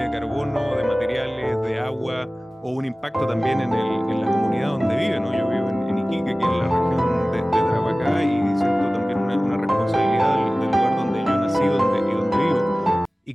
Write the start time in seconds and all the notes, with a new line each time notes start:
Already playing: D2 F5
0.29 A2
0.56 D5
0.71 C5
0.83 B4
1.42 A2 A4
2.01 E3
3.15 A2 C5 C6
3.35 E3
3.43 G4 G5
3.55 G3
3.71 C4 A4 A5
3.90 E4
4.09 C4
4.26 G3 G4 G5
4.46 E3
4.64 G3
4.80 G2 E4 E5
5.00 E3
5.16 G3
5.33 C4 E4 E5
5.53 G3
5.73 C4
5.90 G3
6.09 E3
6.27 G3
6.43 F2 C5 C6
6.61 C3
6.71 A4 A5
6.80 E3
6.98 A3 B4 B5
7.17 C4
7.34 A3
7.53 E3 A4 A5
7.71 C3
7.87 E3
8.05 G2 F4 F5
8.23 D3
8.42 G3
8.61 B3 F4 F5
8.79 D4
8.97 B3
9.15 G3
9.34 D3
9.52 G3
9.69 A2 C5 C6
9.87 E3
9.94 G4 G5
10.04 G3
10.20 C4 A4 A5
10.37 E4
10.56 C4
10.73 G3 G4 G5
10.91 E3
11.08 G3
11.26 G2 E5 E6
11.44 E3
11.55 B4 B5
11.62 G3
11.79 B3 C5 C6
11.99 E4
12.17 B3
12.32 G3 B4 B5
12.51 E3
12.69 G3
12.86 F2 A4 A5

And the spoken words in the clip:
de carbono, de materiales, de agua, o un impacto también en, el, en la comunidad donde vive, ¿no? Yo vivo en, Iquique, aquí en la región de, de Tarapacá, y siento también una, responsabilidad del, lugar donde yo nací donde, y donde vivo. Y